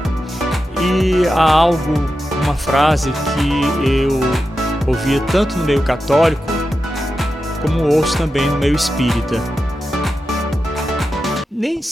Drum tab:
HH |xxoxxxoxxxoxxxox|xxoxxxoxxxoxxxox|xxoxxxoxxxoxxxox|xxoxxxoxxxoxxxox|
CP |----x-------x---|----x-----x-x---|----x-------x---|----x-----x-x---|
SD |----------------|----------------|----------------|----------------|
BD |o---o---o---o---|o---o---o---o---|o---o---o---o---|o---o---o---o---|

HH |xxoxxxoxxxoxxxox|xxoxxxoxxxoxxxox|
CP |----x-------x---|----x-----x-x---|
SD |----------------|-------------ooo|
BD |o---o---o---o---|o---o---o---o---|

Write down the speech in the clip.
E há algo, uma frase que eu ouvia tanto no meio católico, como ouço também no meio espírita nem,